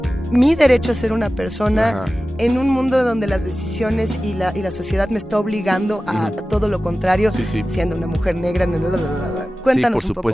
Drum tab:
HH |xxxxxxxxxxxxxxxx|xxxxxxxxxxxxxxxx|xxxxxxxxxxxxxxxx|
SD |----o-------o---|---oo-------o---|----o-------o---|
BD |o-----o-o-o-----|o-------o-------|o-----o-o-o-----|